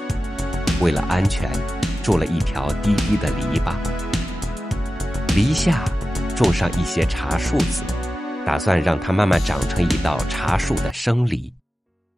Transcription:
Already playing: C#5 F#5
0.10 F#1 A3 C#4 F#4, kick, closed hi-hat
0.24 closed hi-hat
0.39 F#1, closed hi-hat
0.53 F#1, closed hi-hat
0.67 C#2, kick, snare, closed hi-hat
0.82 closed hi-hat
0.96 F#1, closed hi-hat
1.11 closed hi-hat
1.25 F#1, kick, closed hi-hat
1.39 F#1, closed hi-hat
1.54 F#1, closed hi-hat
1.68 closed hi-hat
1.83 F#1, kick, snare, closed hi-hat
1.97 closed hi-hat
2.12 F#1, closed hi-hat
2.26 closed hi-hat
2.40 E1 G#3 B3 E4 B4 E5, kick, closed hi-hat
2.55 closed hi-hat
2.69 E1, closed hi-hat
2.84 E1, closed hi-hat
2.98 B1, kick, snare, closed hi-hat
3.13 closed hi-hat
3.27 E1, closed hi-hat
3.41 closed hi-hat
3.56 E1, kick, closed hi-hat
3.70 E1, closed hi-hat
3.85 E1, closed hi-hat
3.99 closed hi-hat
4.13 E1, kick, snare, closed hi-hat
4.28 closed hi-hat
4.42 E1, closed hi-hat
4.57 closed hi-hat
4.71 F#1 A3 C#4 F#4 C#5 F#5, kick, closed hi-hat
4.86 closed hi-hat
5.00 F#1, closed hi-hat
5.14 F#1, closed hi-hat
5.29 C#2, kick, snare, closed hi-hat
5.43 closed hi-hat
5.58 F#1, closed hi-hat
5.72 closed hi-hat
5.86 F#1, kick, closed hi-hat
6.01 F#1, closed hi-hat
6.15 F#1, closed hi-hat
6.30 closed hi-hat
6.44 F#1, kick, snare, closed hi-hat
6.59 closed hi-hat
6.73 F#1, closed hi-hat
6.88 closed hi-hat
7.02 B1 B3 D4, kick, closed hi-hat
7.16 closed hi-hat
7.31 B1, closed hi-hat
7.45 B1, closed hi-hat
7.60 F#1, kick, snare, closed hi-hat
7.74 closed hi-hat
7.89 B1, closed hi-hat
8.03 closed hi-hat
9.33 F#1 A3 C#4 F#4 C#5 F#5, kick, closed hi-hat, crash
9.47 closed hi-hat
9.62 F#1, closed hi-hat
9.76 F#1, closed hi-hat
9.90 C#2, kick, snare, closed hi-hat
10.05 closed hi-hat
10.19 F#1, closed hi-hat
10.34 closed hi-hat
10.48 F#1, kick, closed hi-hat
10.63 F#1, closed hi-hat
10.77 F#1, closed hi-hat

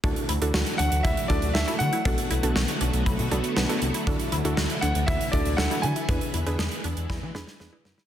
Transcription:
0.04 D2 E3 F#3 A3 D4 E4 F#4 A4, kick, closed hi-hat
0.16 closed hi-hat
0.29 D2 E4, closed hi-hat
0.42 D2 D4 E4 F#4 A4, closed hi-hat
0.54 D2 F#4, snare
0.66 closed hi-hat
0.78 D2 D4 F#5, closed hi-hat
0.92 D2, closed hi-hat
1.03 D2 E4 E5, kick, closed hi-hat
1.17 closed hi-hat
1.28 D2 D4 E4 F#4 A4 D5, kick, closed hi-hat
1.42 D2, closed hi-hat
1.53 D2 D4 E4 F#4 A4 E5, snare
1.68 D4 E4 F#4 A4, closed hi-hat
1.79 D3 F#5, closed hi-hat
1.93 E4, closed hi-hat
2.05 B1 D3 B3 D4 F#4 A4, kick, closed hi-hat
2.18 closed hi-hat
2.31 B1 E4, closed hi-hat
2.43 B1 B3 D4 F#4 A4, closed hi-hat
2.56 B1 F#4, snare
2.68 closed hi-hat
2.81 B1 D4, closed hi-hat
2.93 B1, closed hi-hat
3.06 B1 E4, kick, closed hi-hat
3.19 B2, closed hi-hat
3.31 B1 B3 D4 F#4 A4, closed hi-hat
3.44 closed hi-hat
3.57 B1 B3 D4 F#4 B4, snare
3.69 B3 D4 E4 F#4 A4, closed hi-hat
3.82 C2, closed hi-hat
3.94 E4, closed hi-hat
4.07 D2 E3 D4 E4 F#4 A4, kick, closed hi-hat
4.19 closed hi-hat
4.32 D2 E4, closed hi-hat
4.45 D2 D4 E4 F#4 A4, closed hi-hat
4.57 D2 F#4, snare
4.70 closed hi-hat
4.81 D2 D4 F#5, closed hi-hat
4.95 D2, closed hi-hat
5.06 D2 E4 E5, kick, closed hi-hat
5.21 closed hi-hat
5.32 D2 D4 E4 F#4 A4 D5, kick, closed hi-hat
5.45 D2, closed hi-hat
5.57 D2 D4 E4 F#4 A4 F#5, snare
5.71 D4 E4 F#4 A4, closed hi-hat
5.82 D3 G#5, closed hi-hat
5.96 E4, closed hi-hat
6.09 E2 G#3 B3 D4 E4 G#4 B4, kick, closed hi-hat
6.21 closed hi-hat
6.34 E2 E4, closed hi-hat
6.46 E2 D4 E4 G#4 B4, closed hi-hat
6.59 E2 G#4, snare
6.71 closed hi-hat
6.84 E2 D4, closed hi-hat
6.97 E2, closed hi-hat
7.10 E2 E4, kick, snare
7.22 E3
7.35 E2 D4 E4 G#4 B4, snare
7.47 snare
7.60 E2 D4 E4 G#4 B4, snare
7.73 D4 E4 G#4 B4
7.85 F#2, snare
7.98 E4, snare

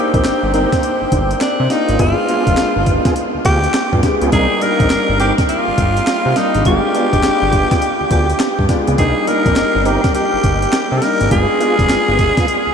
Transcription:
Already playing: A#3 C4 D4 D#4 G4
0.14 A#1 C4 D#4 A#4, kick, closed hi-hat
0.25 snare, clap, closed hi-hat
0.43 G1
0.53 C4 D#4 A#4, closed hi-hat
0.72 kick, snare, closed hi-hat
0.83 closed hi-hat
1.02 G1
1.12 G1, kick, closed hi-hat
1.31 closed hi-hat
1.41 D4, snare, clap, closed hi-hat
1.60 C3
1.70 A#3 D4 D#4 F4, snare, closed hi-hat
1.89 G#1, closed hi-hat
1.99 G1 G#3 B3 D4 F4 G#4, kick, closed hi-hat
2.28 G#3 A#3 B3 D4 F4 G#4, closed hi-hat
2.35 B3
2.47 F1, kick, closed hi-hat
2.57 G1, snare, clap, closed hi-hat
2.76 G1
2.86 kick, closed hi-hat
3.05 B3 F4 G#4, kick, snare, closed hi-hat
3.16 closed hi-hat
3.34 D2
3.44 D2 B3 F4 G4 G#4, kick, closed hi-hat
3.64 closed hi-hat
3.74 snare, clap, closed hi-hat
3.92 G2 B3 F4 G#4, kick
4.03 G#3 B3 D4 G4, kick, snare, closed hi-hat
4.21 C#2 B3 F4 G#4, closed hi-hat
4.32 C2 G3 A#3 C4 D4 D#4 G#4 A#4, kick, closed hi-hat
4.61 G3 A#3 D4 D#4 A#4, closed hi-hat
4.80 A#1 C4 D#4 A#4, kick, closed hi-hat
4.90 snare, clap, closed hi-hat
5.09 G1
5.20 C4 D#4 G4 A#4, closed hi-hat
5.38 kick, snare, closed hi-hat
5.49 F4, closed hi-hat
5.68 G1
5.78 G1, kick, closed hi-hat
5.97 closed hi-hat
6.07 snare, clap, closed hi-hat
6.26 C3
6.36 G3 A#3 D4 D#4, snare, closed hi-hat
6.55 G#1, closed hi-hat
6.65 G1 G#3 B3 D4 F4 G4 G#4, kick, closed hi-hat
6.94 G#3 B3 D4 F4 G#4, closed hi-hat
7.13 F1, kick, closed hi-hat
7.23 G1, snare, clap, closed hi-hat
7.42 G1
7.53 kick, closed hi-hat
7.71 B3 F4 G#4, kick, snare, closed hi-hat
7.82 closed hi-hat
8.01 D2
8.11 D2 B3 F4 G4 G#4, kick, closed hi-hat
8.30 closed hi-hat
8.40 snare, clap, closed hi-hat
8.59 G2, kick
8.69 G#3 B3 D4 F4, kick, snare, closed hi-hat
8.87 C#2 B3 F4 G#4, closed hi-hat
8.98 C2 G3 A#3 C4 D4 D#4 G#4 A#4, kick, closed hi-hat
9.27 G3 A#3 D4 D#4 A#4, closed hi-hat
9.46 A#1 C4 D#4 A#4, kick, closed hi-hat
9.56 G1, snare, clap, closed hi-hat
9.76 G1
9.85 C4 D#4 G4 A#4, closed hi-hat
10.04 kick, snare, closed hi-hat
10.15 G4, closed hi-hat
10.34 G1
10.44 G1, kick, closed hi-hat
10.62 closed hi-hat
10.73 snare, clap, closed hi-hat
10.92 C3
10.98 A4
11.02 G3 A#3 D4 D#4 A#4, snare, closed hi-hat
11.21 G#1, closed hi-hat
11.31 G1 G#3 B3 D4 F4 G#4, kick, closed hi-hat
11.60 G#3 B3 D4 F4 G#4, closed hi-hat
11.79 F1, kick, closed hi-hat
11.89 G1, snare, clap, closed hi-hat
12.08 G1
12.19 kick, closed hi-hat
12.37 B3 F4 G#4, kick, snare, closed hi-hat
12.48 closed hi-hat
12.67 D2

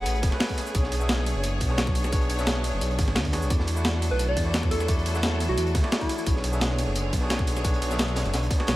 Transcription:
Already playing: A3 C#4 G#4 B4 E5 F#5
0.06 A1, closed hi-hat, cabasa
0.15 closed hi-hat
0.23 E1, kick, snare, closed hi-hat, ride, cabasa
0.31 A3 C#4 G#4 B4, snare
0.40 snare, closed hi-hat, open hi-hat, cabasa
0.49 kick, closed hi-hat
0.58 snare, closed hi-hat, ride
0.67 closed hi-hat, cabasa
0.74 B1 B3 D4 G#4 C#5, kick, closed hi-hat, cabasa
0.83 snare
0.92 B1, closed hi-hat, ride
0.99 B3 D4 G#4 E5, cabasa
1.09 snare, closed hi-hat, cabasa
1.18 snare
1.26 closed hi-hat, ride, cabasa
1.35 F#1
1.44 closed hi-hat, cabasa
1.60 B1, kick, closed hi-hat, ride, cabasa
1.69 B3 D4 G#4 C#5
1.78 snare, closed hi-hat, cabasa
1.87 kick, closed hi-hat
1.95 closed hi-hat, ride
2.04 snare, cabasa
2.12 B3 D4 G#4 C#5, kick, closed hi-hat, cabasa
2.21 closed hi-hat
2.29 B1, closed hi-hat, ride
2.37 B3 D4 G#4 E5, snare, closed hi-hat, cabasa
2.47 snare, closed hi-hat, cabasa
2.64 closed hi-hat, ride, cabasa
2.73 F#1
2.81 B1, closed hi-hat, cabasa
2.91 closed hi-hat
2.99 G#1, kick, snare, closed hi-hat, ride, cabasa
3.08 snare
3.15 D2, snare, closed hi-hat, open hi-hat, cabasa
3.25 kick, closed hi-hat
3.32 E2 B3 D4 G#4 C#5, snare, closed hi-hat, ride
3.42 B1, closed hi-hat, cabasa
3.50 E2 F#3 A3 E4 F#4 A4 D5, kick, closed hi-hat, cabasa
3.59 snare
3.67 E2, closed hi-hat, ride
3.75 A3 E4 F#4 F#5, cabasa
3.85 snare, closed hi-hat, cabasa
3.94 snare
4.02 closed hi-hat, ride, cabasa
4.11 B1 B4
4.19 closed hi-hat, cabasa
4.28 D5
4.37 E2, kick, closed hi-hat, ride, cabasa
4.45 A3 E4 F#4 D5
4.54 snare, closed hi-hat, cabasa
4.63 kick, closed hi-hat
4.71 A4, closed hi-hat, ride
4.80 snare, cabasa
4.88 A3 E4 F#4 D5, kick, closed hi-hat, cabasa
4.99 closed hi-hat
5.06 E2, closed hi-hat, ride
5.13 A3 E4 F#4 F#5, snare, cabasa
5.23 snare, closed hi-hat, cabasa
5.40 closed hi-hat, ride, cabasa
5.49 B1 F#4
5.57 E2, closed hi-hat, cabasa
5.67 closed hi-hat
5.74 D2, kick, snare, closed hi-hat, ride, cabasa
5.83 A3 E4 F#4 D5, snare
5.92 snare, closed hi-hat, open hi-hat, cabasa
6.01 E4, kick, closed hi-hat
6.09 snare, closed hi-hat, ride
6.18 E4, closed hi-hat, cabasa
6.26 B1 D3 B3 D4 E4 G#4 C#5, kick, closed hi-hat, cabasa
6.36 snare
6.44 B1, closed hi-hat, ride
6.52 B3 D4 G#4 E5, cabasa
6.61 snare, closed hi-hat, cabasa
6.70 snare
6.78 closed hi-hat, ride, cabasa
6.87 F#1
6.96 closed hi-hat, cabasa
7.13 B1, kick, closed hi-hat, ride, cabasa
7.20 B3 D4 G#4 C#5
7.30 snare, closed hi-hat, cabasa
7.39 kick, closed hi-hat
7.47 closed hi-hat, ride
7.57 snare, cabasa
7.64 B3 D4 G#4 C#5, kick, closed hi-hat, cabasa
7.74 closed hi-hat
7.82 B1, closed hi-hat, ride, cabasa
7.89 B3 D4 G#4 E5, snare, closed hi-hat, cabasa
7.99 snare, closed hi-hat, cabasa
8.08 closed hi-hat
8.16 snare, closed hi-hat, ride, cabasa
8.25 F#1, snare, closed hi-hat
8.34 B1, snare, closed hi-hat, cabasa
8.43 closed hi-hat
8.51 kick, snare, closed hi-hat, ride, cabasa
8.58 B3 D4 G#4 C#5, snare
8.67 B1, snare, closed hi-hat, cabasa

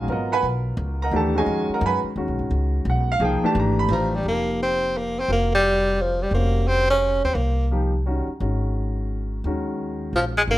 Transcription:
0.08 G#1 F#3 B3 F4 A#4 F#5 A#5
0.12 D#5
0.32 B4 F#5 G#5 B5
0.43 B1
0.77 C#2
1.02 A#4 D#5 F#5 A#5
1.11 D#2 E3 A3 D4 G4
1.16 A4 A5
1.35 D#3 G#3 C#4 F#4 G#4 C#5 D#5 G#5
1.46 F2
1.69 muted upright bass stroke
1.74 A#4 D#5 F#5 A#5
1.81 F#2
1.86 B4 F#5 G#5 B5
2.03 muted upright bass stroke
2.16 D#2 D#3 G#3 C#4 F#4
2.28 B1
2.39 G#1
2.51 C#2
2.85 B1
2.90 F#5
3.12 F5
3.20 C2 F3 A#3 D#4 G#4
3.25 G5
3.42 E3 A3 D4 G4 A5, muted upright bass stroke
3.55 G#1
3.59 A#5
3.79 B5
3.89 A1 F3
3.93 A#5
4.15 G3
4.23 F1 F3 A#3 D#4 G4
4.28 A#3
4.63 C4
4.97 A#3
5.20 C4
5.28 F1 C4 F4 F#4 A#4
5.32 A#3
5.55 G3
6.02 F3
6.23 G3
6.31 F1 G3 A#3 C#4 F#4 C5
6.68 C4
6.90 C#4
7.24 D#2 C4
7.35 C2 A#3
7.71 F3 A#3 D#4 G4
8.06 D#3 G3 C#4 F#4
8.27 muted upright bass stroke
8.40 G#1 D#3 G#3 C#4 F#4
9.44 D#2 D#3 G#3 C#4 F#4
10.13 A#1 F3
10.38 G#3
10.48 G#1 D#3 G#3 A#3 C#4 F#4

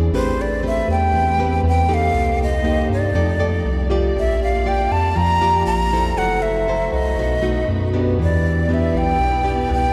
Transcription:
Already playing: E2 C4 G#4 D5
0.12 A1 A3 C4 D4 G4 B4 C5
0.41 D5
0.63 C4 G4 B4 E5
0.88 E2 G4 G5
1.12 E2 E3
1.39 C4 G4 B4
1.63 E2
1.69 G5
1.89 A#3 D#4 G4 A4
1.94 F5
2.13 C2 C3 A#3 D#4 C5
2.43 D#5
2.64 A#3 D#4 G4
2.89 G2
2.93 D5
3.14 F2 F3 A3 D#4 A4 D5
3.39 D#4 A4 D5
3.65 C2
3.90 F4 G4 D5
4.16 A#1 A#3 F4 G4 E5
4.43 F5
4.66 F4 G4 D5 G5
4.91 F2 A5
5.15 F2 F3 A#5
5.41 F4 G4 D5
5.66 A#1 A#5
5.93 E4 A4 C5
6.17 F#1 F#3 A3 E4 F#4 A4 C5 F#5
6.42 E5
6.68 E4 A4 C5
6.92 C2 C5 D#5
7.17 B1 B2 A3 D#4 F#4 B4
7.42 A3 D#4 F#4
7.68 F#2
7.93 B3 D4 G4
8.18 E2 E3 B3 E4 G4 D5
8.23 D5
8.69 B3 D4 G4
8.73 E5
8.94 B1 E4 G5
9.19 B1 B2
9.44 B3 D4 G4
9.69 C2 B4
9.73 G5

